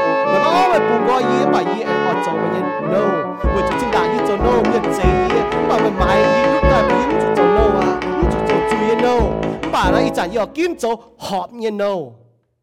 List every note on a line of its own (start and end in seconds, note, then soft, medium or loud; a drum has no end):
0.00 0.24 A4 loud
0.00 0.26 C#5 loud
0.04 0.12 E3 medium
0.04 0.13 C#4 medium
0.24 0.50 D2 medium
0.24 0.53 A4 loud
0.24 0.52 D5 loud
0.50 0.59 F#3 medium
0.50 0.60 D4 medium
0.50 0.73 G#4 loud
0.50 0.74 B4 loud
0.72 0.98 A1 loud
0.72 1.00 F#4 medium
0.72 1.01 A4 loud
0.99 1.07 F#3 medium
0.99 1.07 D4 medium
0.99 1.19 E4 medium
0.99 1.20 G#4 loud
1.20 1.55 D2 loud
1.20 1.42 D4 medium
1.20 1.42 F#4 loud
1.43 1.51 F#3 medium
1.43 1.53 D4 medium
1.43 1.63 D4 medium
1.43 1.63 F#4 loud
1.64 1.72 F#3 medium
1.64 1.72 D4 medium
1.64 1.73 E4 medium
1.64 1.74 G#4 medium
1.84 2.11 D2 medium
1.84 2.14 F#4 loud
1.84 2.15 A4 loud
2.11 2.19 F#3 medium
2.11 2.20 D4 medium
2.11 2.33 G#4 medium
2.11 2.33 B4 medium
2.31 2.57 A1 loud
2.31 2.62 F#4 medium
2.31 2.62 A4 medium
2.59 2.67 F#3 medium
2.59 2.68 D4 medium
2.59 2.80 A4 medium
2.59 2.80 C#5 medium
2.80 3.15 D2 loud
2.80 2.88 A4 medium
2.80 2.89 D5 medium
2.86 2.98 C#5 medium
2.86 2.99 E5 medium
2.96 3.22 B4 medium
2.96 3.23 D5 loud
3.03 3.11 F#3 medium
3.03 3.13 D4 medium
3.23 3.31 F#3 medium
3.23 3.33 D4 medium
3.38 3.46 B4 medium
3.38 3.46 D5 medium
3.44 3.70 A1 medium
3.44 3.73 A4 medium
3.44 3.72 C#5 loud
3.44 davul low loud
3.70 3.79 E3 medium
3.70 3.80 C#4 medium
3.70 3.94 G#4 medium
3.70 3.92 B4 loud
3.70 davul high medium
3.82 davul high soft
3.91 4.18 E2 medium
3.91 4.18 E4 medium
3.91 4.20 A4 loud
3.91 davul high medium
4.06 davul high soft
4.17 4.26 E3 medium
4.17 4.28 C#4 medium
4.17 4.39 E4 medium
4.17 4.38 G#4 loud
4.17 davul high medium
4.30 davul high soft
4.38 4.74 A1 loud
4.38 4.62 C#4 medium
4.38 4.61 F#4 medium
4.38 davul low medium
4.53 davul high soft
4.62 4.71 E3 medium
4.62 4.72 C#4 medium
4.62 4.82 D4 medium
4.62 4.81 F#4 loud
4.62 davul high medium
4.82 4.92 E3 medium
4.82 4.92 C#4 medium
4.82 5.04 E4 medium
4.82 5.02 G#4 loud
4.82 davul high medium
4.93 davul high soft
5.01 5.30 A1 medium
5.01 5.28 C#4 loud
5.01 5.28 F#4 loud
5.01 davul low loud
5.29 5.40 E3 medium
5.29 5.39 C#4 medium
5.29 5.49 E4 medium
5.29 5.52 G#4 loud
5.29 davul high medium
5.41 davul high soft
5.49 5.77 E2 loud
5.49 5.74 E4 medium
5.49 5.76 A4 loud
5.49 davul high medium
5.66 davul high soft
5.75 5.86 E3 medium
5.75 5.86 C#4 medium
5.75 5.85 F#4 medium
5.75 5.86 A4 medium
5.75 davul high medium
5.90 davul high soft
5.97 6.35 A1 loud
5.97 6.58 A4 loud
5.97 6.59 C#5 loud
5.97 davul low medium
6.12 davul high soft
6.22 6.30 E3 medium
6.22 6.31 C#4 medium
6.22 davul high medium
6.42 6.51 E3 medium
6.42 6.50 C#4 medium
6.42 davul high medium
6.53 davul high soft
6.62 6.89 D2 loud
6.62 6.90 A4 loud
6.62 6.90 C#5 loud
6.62 davul low loud
6.88 6.97 F#3 medium
6.88 6.98 D4 medium
6.88 7.10 G#4 medium
6.88 7.11 B4 loud
6.88 davul high medium
7.01 davul high soft
7.09 7.37 A1 loud
7.09 7.35 F#4 medium
7.09 7.36 A4 loud
7.09 davul high medium
7.23 davul high soft
7.36 7.46 F#3 medium
7.36 7.82 D4 medium
7.36 7.45 D4 medium
7.36 7.83 G#4 loud
7.36 davul high medium
7.47 davul high soft
7.58 7.94 D2 loud
7.58 davul low medium
7.70 davul high soft
7.81 7.91 F#3 medium
7.81 7.89 D4 medium
7.81 8.01 D4 medium
7.81 8.02 F#4 loud
7.81 davul high medium
8.01 8.12 F#3 medium
8.01 8.10 D4 medium
8.01 8.23 D4 medium
8.01 8.24 F#4 medium
8.01 davul high medium
8.12 davul high soft
8.22 8.49 A1 loud
8.22 9.62 E4 medium
8.22 9.62 A4 loud
8.22 davul low loud
8.36 davul high soft
8.49 8.59 E3 medium
8.49 8.58 C#4 medium
8.49 davul high medium
8.61 davul high soft
8.70 8.96 E2 medium
8.70 davul high medium
8.86 davul high soft
8.97 9.05 E3 medium
8.97 9.06 C#4 medium
8.97 davul high medium
9.10 davul high soft
9.17 9.53 A1 loud
9.17 davul low medium
9.31 davul high soft
9.42 9.50 E3 medium
9.42 9.50 C#4 medium
9.42 davul high medium
9.53 davul high soft
9.62 9.70 E3 medium
9.62 9.71 C#4 medium
9.62 davul high medium
9.82 10.07 A1 loud
9.82 10.07 E3 medium
9.82 10.07 A3 medium
9.82 10.07 C#4 medium
9.82 10.08 C#5 medium
9.82 davul low medium